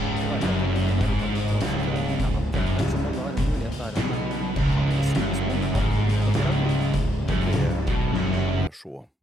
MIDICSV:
0, 0, Header, 1, 5, 480
1, 0, Start_track
1, 0, Tempo, 593472
1, 1775, Time_signature, 4, 2, 24, 8
1, 7014, End_track
2, 0, Start_track
2, 0, Title_t, "String machine"
2, 0, Program_c, 0, 50
2, 0, Note_on_c, 0, 49, 76
2, 0, Note_on_c, 0, 56, 69
2, 0, Note_on_c, 0, 61, 85
2, 7014, Note_off_c, 0, 49, 0
2, 7014, Note_off_c, 0, 56, 0
2, 7014, Note_off_c, 0, 61, 0
2, 7014, End_track
3, 0, Start_track
3, 0, Title_t, "Distorted electric guitar"
3, 0, Program_c, 1, 30
3, 0, Note_on_c, 1, 37, 112
3, 339, Note_off_c, 1, 37, 0
3, 339, Note_on_c, 1, 42, 106
3, 811, Note_off_c, 1, 42, 0
3, 820, Note_on_c, 1, 44, 109
3, 1291, Note_off_c, 1, 44, 0
3, 1301, Note_on_c, 1, 37, 98
3, 1763, Note_off_c, 1, 37, 0
3, 1773, Note_on_c, 1, 37, 80
3, 1997, Note_off_c, 1, 37, 0
3, 2058, Note_on_c, 1, 42, 107
3, 2251, Note_off_c, 1, 42, 0
3, 2257, Note_on_c, 1, 37, 80
3, 2480, Note_off_c, 1, 37, 0
3, 2740, Note_on_c, 1, 37, 74
3, 2961, Note_off_c, 1, 37, 0
3, 3219, Note_on_c, 1, 47, 111
3, 3692, Note_off_c, 1, 47, 0
3, 3700, Note_on_c, 1, 37, 112
3, 4172, Note_off_c, 1, 37, 0
3, 4180, Note_on_c, 1, 42, 111
3, 4648, Note_off_c, 1, 42, 0
3, 4651, Note_on_c, 1, 44, 112
3, 5127, Note_off_c, 1, 44, 0
3, 5136, Note_on_c, 1, 37, 104
3, 5607, Note_off_c, 1, 37, 0
3, 5617, Note_on_c, 1, 37, 78
3, 5839, Note_off_c, 1, 37, 0
3, 5892, Note_on_c, 1, 42, 102
3, 6088, Note_off_c, 1, 42, 0
3, 6100, Note_on_c, 1, 37, 79
3, 6321, Note_off_c, 1, 37, 0
3, 6374, Note_on_c, 1, 47, 101
3, 6564, Note_off_c, 1, 47, 0
3, 6567, Note_on_c, 1, 42, 109
3, 7014, Note_off_c, 1, 42, 0
3, 7014, End_track
4, 0, Start_track
4, 0, Title_t, "Fingered electric bass"
4, 0, Program_c, 2, 33
4, 0, Note_on_c, 2, 25, 103
4, 302, Note_off_c, 2, 25, 0
4, 342, Note_on_c, 2, 30, 91
4, 786, Note_off_c, 2, 30, 0
4, 820, Note_on_c, 2, 32, 94
4, 1265, Note_off_c, 2, 32, 0
4, 1291, Note_on_c, 2, 25, 98
4, 1741, Note_off_c, 2, 25, 0
4, 1777, Note_on_c, 2, 25, 84
4, 2036, Note_off_c, 2, 25, 0
4, 2054, Note_on_c, 2, 30, 93
4, 2241, Note_off_c, 2, 30, 0
4, 2255, Note_on_c, 2, 25, 85
4, 2515, Note_off_c, 2, 25, 0
4, 2730, Note_on_c, 2, 25, 84
4, 2992, Note_off_c, 2, 25, 0
4, 3213, Note_on_c, 2, 35, 94
4, 3662, Note_off_c, 2, 35, 0
4, 3688, Note_on_c, 2, 25, 99
4, 4140, Note_off_c, 2, 25, 0
4, 4171, Note_on_c, 2, 30, 92
4, 4621, Note_off_c, 2, 30, 0
4, 4647, Note_on_c, 2, 32, 94
4, 5099, Note_off_c, 2, 32, 0
4, 5137, Note_on_c, 2, 25, 92
4, 5584, Note_off_c, 2, 25, 0
4, 5615, Note_on_c, 2, 25, 83
4, 5875, Note_off_c, 2, 25, 0
4, 5894, Note_on_c, 2, 30, 92
4, 6081, Note_off_c, 2, 30, 0
4, 6096, Note_on_c, 2, 25, 81
4, 6355, Note_off_c, 2, 25, 0
4, 6367, Note_on_c, 2, 35, 94
4, 6557, Note_off_c, 2, 35, 0
4, 6564, Note_on_c, 2, 30, 97
4, 7014, Note_off_c, 2, 30, 0
4, 7014, End_track
5, 0, Start_track
5, 0, Title_t, "Drums"
5, 134, Note_on_c, 9, 42, 70
5, 215, Note_off_c, 9, 42, 0
5, 334, Note_on_c, 9, 42, 105
5, 344, Note_on_c, 9, 38, 113
5, 415, Note_off_c, 9, 42, 0
5, 424, Note_off_c, 9, 38, 0
5, 612, Note_on_c, 9, 42, 82
5, 693, Note_off_c, 9, 42, 0
5, 713, Note_on_c, 9, 42, 49
5, 794, Note_off_c, 9, 42, 0
5, 816, Note_on_c, 9, 36, 110
5, 817, Note_on_c, 9, 42, 107
5, 897, Note_off_c, 9, 36, 0
5, 898, Note_off_c, 9, 42, 0
5, 964, Note_on_c, 9, 42, 50
5, 1044, Note_off_c, 9, 42, 0
5, 1094, Note_on_c, 9, 42, 79
5, 1175, Note_off_c, 9, 42, 0
5, 1196, Note_on_c, 9, 42, 52
5, 1277, Note_off_c, 9, 42, 0
5, 1299, Note_on_c, 9, 42, 109
5, 1308, Note_on_c, 9, 38, 118
5, 1380, Note_off_c, 9, 42, 0
5, 1389, Note_off_c, 9, 38, 0
5, 1446, Note_on_c, 9, 42, 48
5, 1527, Note_off_c, 9, 42, 0
5, 1583, Note_on_c, 9, 42, 75
5, 1664, Note_off_c, 9, 42, 0
5, 1688, Note_on_c, 9, 42, 49
5, 1768, Note_off_c, 9, 42, 0
5, 1777, Note_on_c, 9, 36, 85
5, 1777, Note_on_c, 9, 42, 101
5, 1857, Note_off_c, 9, 42, 0
5, 1858, Note_off_c, 9, 36, 0
5, 2054, Note_on_c, 9, 36, 102
5, 2057, Note_on_c, 9, 42, 71
5, 2135, Note_off_c, 9, 36, 0
5, 2138, Note_off_c, 9, 42, 0
5, 2153, Note_on_c, 9, 42, 47
5, 2234, Note_off_c, 9, 42, 0
5, 2254, Note_on_c, 9, 42, 104
5, 2264, Note_on_c, 9, 38, 118
5, 2335, Note_off_c, 9, 42, 0
5, 2345, Note_off_c, 9, 38, 0
5, 2395, Note_on_c, 9, 42, 47
5, 2404, Note_on_c, 9, 38, 34
5, 2475, Note_off_c, 9, 42, 0
5, 2485, Note_off_c, 9, 38, 0
5, 2533, Note_on_c, 9, 42, 78
5, 2614, Note_off_c, 9, 42, 0
5, 2725, Note_on_c, 9, 42, 98
5, 2731, Note_on_c, 9, 36, 100
5, 2806, Note_off_c, 9, 42, 0
5, 2811, Note_off_c, 9, 36, 0
5, 2868, Note_on_c, 9, 42, 45
5, 2948, Note_off_c, 9, 42, 0
5, 3008, Note_on_c, 9, 42, 74
5, 3089, Note_off_c, 9, 42, 0
5, 3101, Note_on_c, 9, 42, 47
5, 3182, Note_off_c, 9, 42, 0
5, 3199, Note_on_c, 9, 42, 101
5, 3209, Note_on_c, 9, 38, 122
5, 3280, Note_off_c, 9, 42, 0
5, 3290, Note_off_c, 9, 38, 0
5, 3342, Note_on_c, 9, 42, 45
5, 3423, Note_off_c, 9, 42, 0
5, 3485, Note_on_c, 9, 42, 73
5, 3566, Note_off_c, 9, 42, 0
5, 3688, Note_on_c, 9, 49, 100
5, 3690, Note_on_c, 9, 36, 98
5, 3769, Note_off_c, 9, 49, 0
5, 3771, Note_off_c, 9, 36, 0
5, 3967, Note_on_c, 9, 42, 70
5, 4048, Note_off_c, 9, 42, 0
5, 4164, Note_on_c, 9, 42, 97
5, 4173, Note_on_c, 9, 38, 111
5, 4245, Note_off_c, 9, 42, 0
5, 4254, Note_off_c, 9, 38, 0
5, 4318, Note_on_c, 9, 38, 32
5, 4399, Note_off_c, 9, 38, 0
5, 4448, Note_on_c, 9, 42, 76
5, 4528, Note_off_c, 9, 42, 0
5, 4546, Note_on_c, 9, 42, 46
5, 4627, Note_off_c, 9, 42, 0
5, 4650, Note_on_c, 9, 42, 111
5, 4652, Note_on_c, 9, 36, 117
5, 4731, Note_off_c, 9, 42, 0
5, 4733, Note_off_c, 9, 36, 0
5, 4783, Note_on_c, 9, 42, 47
5, 4793, Note_on_c, 9, 38, 35
5, 4864, Note_off_c, 9, 42, 0
5, 4874, Note_off_c, 9, 38, 0
5, 4928, Note_on_c, 9, 42, 82
5, 5009, Note_off_c, 9, 42, 0
5, 5029, Note_on_c, 9, 42, 51
5, 5110, Note_off_c, 9, 42, 0
5, 5127, Note_on_c, 9, 42, 111
5, 5137, Note_on_c, 9, 38, 118
5, 5208, Note_off_c, 9, 42, 0
5, 5217, Note_off_c, 9, 38, 0
5, 5270, Note_on_c, 9, 42, 49
5, 5351, Note_off_c, 9, 42, 0
5, 5411, Note_on_c, 9, 42, 77
5, 5492, Note_off_c, 9, 42, 0
5, 5508, Note_on_c, 9, 42, 51
5, 5589, Note_off_c, 9, 42, 0
5, 5609, Note_on_c, 9, 42, 107
5, 5613, Note_on_c, 9, 36, 91
5, 5690, Note_off_c, 9, 42, 0
5, 5694, Note_off_c, 9, 36, 0
5, 5890, Note_on_c, 9, 42, 74
5, 5893, Note_on_c, 9, 36, 100
5, 5971, Note_off_c, 9, 42, 0
5, 5974, Note_off_c, 9, 36, 0
5, 5995, Note_on_c, 9, 42, 46
5, 6076, Note_off_c, 9, 42, 0
5, 6088, Note_on_c, 9, 42, 105
5, 6097, Note_on_c, 9, 38, 115
5, 6168, Note_off_c, 9, 42, 0
5, 6178, Note_off_c, 9, 38, 0
5, 6232, Note_on_c, 9, 42, 50
5, 6313, Note_off_c, 9, 42, 0
5, 6364, Note_on_c, 9, 42, 78
5, 6371, Note_on_c, 9, 36, 114
5, 6445, Note_off_c, 9, 42, 0
5, 6452, Note_off_c, 9, 36, 0
5, 6582, Note_on_c, 9, 38, 68
5, 6663, Note_off_c, 9, 38, 0
5, 6723, Note_on_c, 9, 38, 60
5, 6804, Note_off_c, 9, 38, 0
5, 6953, Note_on_c, 9, 48, 72
5, 7014, Note_off_c, 9, 48, 0
5, 7014, End_track
0, 0, End_of_file